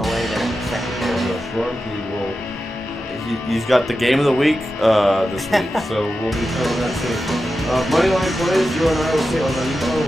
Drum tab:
CC |x-x-x---|--------|--------|--------|
SD |--o---oo|--------|--------|--------|
BD |o--oo---|--------|--------|--------|

CC |--------|xxxxxxxx|xxxxxxxx|xxxxxxxx|
SD |--------|--o---o-|--o---o-|--o---o-|
BD |--------|o--oo---|o--oo---|o--oo---|